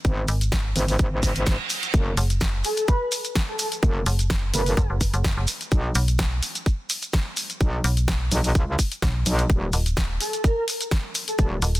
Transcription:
0.05 G#1, kick, closed hi-hat, maracas
0.28 G#1, open hi-hat, maracas
0.41 closed hi-hat, maracas
0.52 kick, snare, closed hi-hat, maracas
0.76 G#1, open hi-hat, maracas
0.88 open hi-hat, maracas
0.99 G#1, kick, closed hi-hat, reverse cymbal, maracas
1.23 kick, open hi-hat, maracas
1.35 G#1, closed hi-hat, maracas
1.46 kick, snare, closed hi-hat, maracas
1.70 open hi-hat, maracas
1.83 closed hi-hat, maracas
1.94 F#1, kick, closed hi-hat, maracas
2.17 F#1, open hi-hat, maracas
2.30 closed hi-hat, maracas
2.41 kick, snare, closed hi-hat, maracas
2.64 A4, open hi-hat, maracas
2.77 closed hi-hat, maracas
2.88 B4, kick, closed hi-hat, maracas
3.12 open hi-hat, maracas
3.24 closed hi-hat, maracas
3.35 kick, snare, closed hi-hat, maracas
3.48 A4
3.59 A4, open hi-hat, maracas
3.72 closed hi-hat, maracas
3.83 F#1, kick, closed hi-hat, maracas
4.06 F#1, open hi-hat, maracas
4.19 closed hi-hat, maracas
4.30 kick, snare, closed hi-hat, maracas
4.54 F#1 B4, open hi-hat, maracas
4.66 open hi-hat, maracas
4.77 F#1, kick, closed hi-hat, maracas
4.90 F#1
5.01 kick, open hi-hat, maracas
5.13 F#1, closed hi-hat, maracas
5.24 kick, snare, closed hi-hat, maracas
5.37 F#1
5.47 open hi-hat, maracas
5.61 closed hi-hat, maracas
5.71 B1, kick, closed hi-hat, maracas
5.95 B1, open hi-hat, maracas
6.08 closed hi-hat, maracas
6.18 kick, snare, closed hi-hat, maracas
6.43 open hi-hat, maracas
6.55 closed hi-hat, maracas
6.66 kick, closed hi-hat, maracas
6.90 open hi-hat, maracas
7.02 closed hi-hat, maracas
7.13 kick, snare, closed hi-hat, maracas
7.37 open hi-hat, maracas
7.50 closed hi-hat, maracas
7.61 B1, kick, closed hi-hat, maracas
7.84 B1, open hi-hat, maracas
7.97 closed hi-hat, maracas
8.08 kick, snare, closed hi-hat, maracas
8.31 B1, open hi-hat, maracas
8.44 open hi-hat, maracas
8.55 C#2, kick, closed hi-hat, maracas
8.79 kick, open hi-hat, maracas
8.92 closed hi-hat, maracas
9.02 B1, kick, snare, closed hi-hat, maracas
9.26 B1, open hi-hat, maracas
9.39 closed hi-hat, maracas
9.50 D#1, kick, closed hi-hat, maracas
9.73 D#1, open hi-hat, maracas
9.86 closed hi-hat, maracas
9.97 kick, snare, closed hi-hat, maracas
10.21 A4, open hi-hat, maracas
10.33 closed hi-hat, maracas
10.44 A#4, kick, closed hi-hat, maracas
10.68 open hi-hat, maracas
10.81 closed hi-hat, maracas
10.91 kick, snare, closed hi-hat, maracas
11.15 open hi-hat, maracas
11.28 A4, closed hi-hat, maracas
11.38 D#1 A4, kick, closed hi-hat, maracas
11.62 D#1, open hi-hat, maracas
11.75 closed hi-hat, maracas

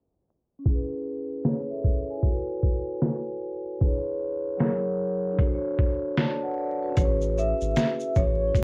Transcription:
0.59 C#4
0.64 E4, kick, closed hi-hat
0.69 G#4
0.75 B4
1.44 G#4 C#5, snare, closed hi-hat
1.70 A4 E5
1.84 kick
2.10 C#5 G#5
2.17 E4
2.22 F#4, kick, closed hi-hat
2.27 A4
2.33 B4
2.63 kick
3.02 snare, closed hi-hat
3.79 D4 G#4, kick, closed hi-hat
3.84 E4 B4 C#5
4.57 F#3 E4 G#4, snare, closed hi-hat
4.63 A#4 C#5
5.32 D4
5.37 F#4, kick, closed hi-hat
5.42 A4
5.48 C5
5.54 C#5
5.79 kick
6.18 D5 A5, snare, closed hi-hat
6.43 B4 F#5
6.58 A4 D5
6.83 F#4 B4
6.90 C#4
6.95 A1 E4 C#5, kick, closed hi-hat, shaker
7.00 G#4
7.06 B4
7.21 shaker
7.38 E5, shaker
7.61 G#1, shaker
7.76 snare, closed hi-hat, shaker
8.00 shaker
8.15 A1 C#5, kick, shaker
8.48 E4
8.53 D2 F#4, kick, closed hi-hat, shaker
8.58 A4

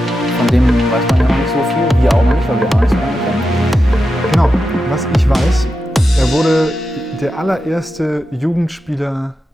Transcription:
Already playing: A#2 F3 D4 A#4 F5 A#5
0.08 closed hi-hat
0.28 closed hi-hat
0.39 closed hi-hat
0.49 kick, closed hi-hat
0.69 cross-stick, closed hi-hat
0.79 closed hi-hat
1.09 kick, closed hi-hat
1.13 closed hi-hat
1.16 cross-stick, closed hi-hat
1.30 snare, closed hi-hat
1.50 closed hi-hat
1.70 closed hi-hat
1.90 kick, closed hi-hat
2.01 closed hi-hat
2.11 F2 B2 G#3 F4, kick, closed hi-hat
2.31 cross-stick, closed hi-hat
2.42 C5, closed hi-hat
2.62 cross-stick
2.72 kick, closed hi-hat
2.75 closed hi-hat
2.78 cross-stick, closed hi-hat
2.92 snare, closed hi-hat
3.12 closed hi-hat
3.32 closed hi-hat
3.53 closed hi-hat
3.63 closed hi-hat
3.73 kick
3.93 cross-stick, closed hi-hat
4.04 closed hi-hat
4.24 cross-stick
4.34 kick, closed hi-hat
4.37 closed hi-hat
4.40 cross-stick, closed hi-hat
4.54 snare, closed hi-hat
4.74 snare, closed hi-hat
4.95 closed hi-hat
5.15 kick
5.25 closed hi-hat
5.35 D#3 A#3 D#4 F#4, kick, snare
5.41 A#4
5.48 F5
5.96 kick, crash

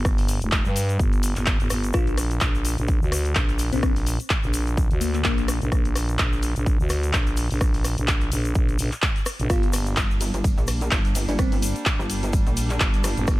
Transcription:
Already playing: G1
0.05 kick, cross-stick, shaker
0.18 open hi-hat, shaker
0.28 open hi-hat, shaker
0.42 F1, closed hi-hat, shaker
0.52 kick, clap, shaker
0.65 G2, shaker
0.76 open hi-hat, shaker
0.89 closed hi-hat, shaker
0.99 G1, kick, shaker
1.13 closed hi-hat, shaker
1.23 open hi-hat, shaker
1.36 G1, clap, closed hi-hat, shaker
1.46 kick, clap, shaker
1.60 G1, closed hi-hat, shaker
1.70 G1, cross-stick, open hi-hat, shaker
1.84 closed hi-hat, shaker
1.93 A#1 F4, kick, cross-stick, shaker
2.07 closed hi-hat, shaker
2.17 cross-stick, open hi-hat, shaker
2.31 closed hi-hat, shaker
2.41 A#1, kick, clap, shaker
2.55 shaker
2.65 open hi-hat, shaker
2.78 A#1, closed hi-hat, shaker
2.88 kick, shaker
3.02 D2, shaker
3.12 cross-stick, open hi-hat, shaker
3.25 closed hi-hat, shaker
3.35 A#1, kick, clap, shaker
3.49 closed hi-hat, shaker
3.59 open hi-hat, shaker
3.72 A#1 C4, open hi-hat, shaker
3.83 C4, kick, cross-stick, shaker
3.96 open hi-hat, shaker
4.06 open hi-hat, shaker
4.20 closed hi-hat, shaker
4.30 kick, clap, shaker
4.43 A#1, shaker
4.54 open hi-hat, shaker
4.67 closed hi-hat, shaker
4.77 kick, shaker
4.91 D2, closed hi-hat, shaker
5.01 A#3, open hi-hat, shaker
5.14 A#3, clap, closed hi-hat, shaker
5.24 A#1 A#3, kick, clap, shaker
5.38 closed hi-hat, shaker
5.48 cross-stick, open hi-hat, shaker
5.62 A#1, closed hi-hat, shaker
5.72 A#1, kick, cross-stick, shaker
5.85 closed hi-hat, shaker
5.96 cross-stick, open hi-hat, shaker
6.09 closed hi-hat, shaker
6.19 A#1, kick, clap, shaker
6.33 shaker
6.43 open hi-hat, shaker
6.56 A#1, closed hi-hat, shaker
6.66 kick, shaker
6.80 D2, shaker
6.89 cross-stick, open hi-hat, shaker
7.03 closed hi-hat, shaker
7.13 A#1, kick, clap, shaker
7.27 closed hi-hat, shaker
7.37 open hi-hat, shaker
7.51 A#1, open hi-hat, shaker
7.61 kick, cross-stick, shaker
7.74 open hi-hat, shaker
7.84 cross-stick, open hi-hat, shaker
7.98 A#1, closed hi-hat, shaker
8.08 kick, clap, shaker
8.21 closed hi-hat, shaker
8.32 A#1, open hi-hat, shaker
8.45 closed hi-hat, shaker
8.55 A#1, kick, shaker
8.69 closed hi-hat, shaker
8.78 A#1, open hi-hat, shaker
8.92 clap, closed hi-hat, shaker
9.02 kick, clap, shaker
9.16 closed hi-hat, shaker
9.26 cross-stick, open hi-hat, shaker
9.39 A#1, closed hi-hat, shaker
9.50 G1 G3 A#3 D4 F4, kick, cross-stick, ride, shaker
9.63 closed hi-hat, shaker
9.73 cross-stick, open hi-hat, ride, shaker
9.86 closed hi-hat, shaker
9.97 G1, kick, clap, ride, shaker
10.11 shaker
10.21 open hi-hat, ride, shaker
10.34 G1, closed hi-hat, shaker
10.44 kick, ride, shaker
10.58 A#1, shaker
10.67 cross-stick, open hi-hat, ride, shaker
10.81 closed hi-hat, shaker
10.91 G1, kick, clap, ride, shaker
11.05 closed hi-hat, shaker
11.15 open hi-hat, ride, shaker
11.28 G1 D4, open hi-hat, shaker
11.39 C4, kick, cross-stick, ride, shaker
11.52 open hi-hat, shaker
11.62 open hi-hat, ride, shaker
11.76 closed hi-hat, shaker
11.86 kick, clap, ride, shaker
11.99 G1, shaker
12.10 open hi-hat, ride, shaker
12.23 closed hi-hat, shaker
12.33 kick, ride, shaker
12.47 A#1, closed hi-hat, shaker
12.57 open hi-hat, ride, shaker
12.70 clap, closed hi-hat, shaker
12.80 G1, kick, clap, ride, shaker
12.94 closed hi-hat, shaker
13.04 cross-stick, open hi-hat, ride, shaker
13.17 G1, closed hi-hat, shaker
13.27 G1, kick, cross-stick, ride, shaker

